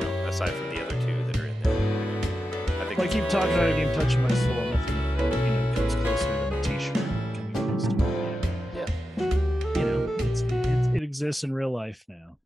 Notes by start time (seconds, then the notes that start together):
Already playing: E4 G4 C#5
0.01 F#2, kick, ride
0.44 C#3 G3 C#4 E4 A#4, kick, hi-hat pedal, ride
0.74 G3 C#4 E4 B4, muted upright bass stroke, ride
0.90 B2 F#3 B3 D4 A4, kick, ride
1.34 A2, kick, hi-hat pedal, ride
1.64 D3 B3 E4 F#4 A4 C#5, kick, crash
1.78 G#2
2.23 F#2, kick, hi-hat pedal, ride
2.52 F#3 B3 D4 A4, ride
2.67 E2 G3 D4 E4 B4, kick, ride
2.88 C5
2.95 B3 E4 G4 C#5, snare
3.11 D2, kick, hi-hat pedal, ride
3.41 B3 E4 A4 C#5, ride
3.56 A1, kick
3.97 B1 E3 B3 C#4 G4, kick, hi-hat pedal, ride
4.26 A3 E4 F#4 B4, snare, ride
4.44 D2
4.71 F#3 C#4 E4 A4, kick
4.88 C#2, kick, hi-hat pedal, ride
5.15 G#3 B3 C#4 E4 B4
5.19 A4 C#5, ride
5.30 B1 F#3 C#4 E4 A4, kick, ride
5.74 A1 G#3 B3 C#4 E4 A4 B4 C#5, kick, hi-hat pedal, ride
6.04 B3 F4 G#4 C#5, ride
6.20 C#2, kick, ride
6.51 F3 B3 D4 G#4
6.64 C#3 G#3 D4 F4 B4, kick, hi-hat pedal, ride
6.94 G3 C#4 E4 A4, snare, ride
7.11 A2
7.54 C#3 A3 C#4 E4 G4, snare, hi-hat pedal
7.68 floor tom
7.84 floor tom
7.98 A2 F3 G3 C4 D4 E4 F4 A4 C5, kick, crash
8.43 F2, kick, hi-hat pedal, ride
8.73 F3 D4 E4 C5, muted upright bass stroke
8.87 E2, kick, ride
9.17 F#4, snare
9.31 D2, kick, hi-hat pedal, ride
9.36 G4
9.61 A4, ride
9.74 C2 F3 A#3 D#4 G4, kick, ride
9.80 A#4
10.06 A4, muted upright bass stroke
10.19 A#1 G4, kick, hi-hat pedal, ride
10.49 F#4, ride
10.64 B1, kick, ride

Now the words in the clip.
know. Aside from the other two that are in there, you know, I think. Well, I it's a keep cooler talking about a game touching my soul. Nothing, you know, comes closer than a T-shirt coming close to that. You know. Yeah. You know, it's it it exists in real life now.